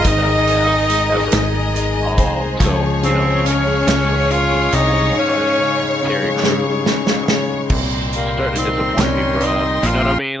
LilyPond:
<<
  \new Staff \with { instrumentName = "String section" } { \time 6/8 \key des \lydian \tempo 4. = 47 << { <bes' ees'' bes''>2. | <f'' des'''>2.~ | <f'' des'''>2. | <ees'' g'' c'''>2. | } \\ { aes'2.~ | aes'2.~ | aes'2. | bes'2. | } >> }
  \new Staff \with { instrumentName = "Violin section" } { \time 6/8 \key des \lydian ees''2~ ees''8 c''8 | des''2.~ | des''2~ des''8 des''8 | r2. | }
  \new Staff \with { instrumentName = "Tenor saxophone" } { \time 6/8 \key des \lydian ees'2 r4 | r8 c'8 des'4 f'8 ees'8 | des'4 r2 | r8 bes8 c'8 des'8 ees'8 f'8 | }
  \new Staff \with { instrumentName = "Grand piano" } { \clef bass \time 6/8 \key des \lydian <ees aes ees'>16 aes16 aes16 aes16 aes16 aes16 ees'16 aes16 aes16 aes16 aes16 aes16 | f16 aes16 des16 aes16 des'16 aes8 aes8 aes8 aes16 | aes,16 aes16 des16 aes16 des16 aes16 des16 aes16 des16 aes16 des16 aes16 | bes,8 g8 ees8 g4. | }
  \new Staff \with { instrumentName = "Analog synth bass" } { \clef bass \time 6/8 \key des \lydian aes,,4. aes,,4 c,8 | des,4. des,4 c,8 | r2. | c,4. c,4 bes,,8 | }
  \new DrumStaff \with { instrumentName = "Drums" } \drummode { \time 6/8 <hh bd>8 hh8 hh8 <hh sn>8 hh8 <hh bd>8 | <hh bd>8 hh8 hh8 <hh sn>8 hh8 hh8 | r4. sn8 sn16 sn16 sn8 | <cymc bd>8 hh8 hh8 <hh sn>8 hh8 hh8 | }
>>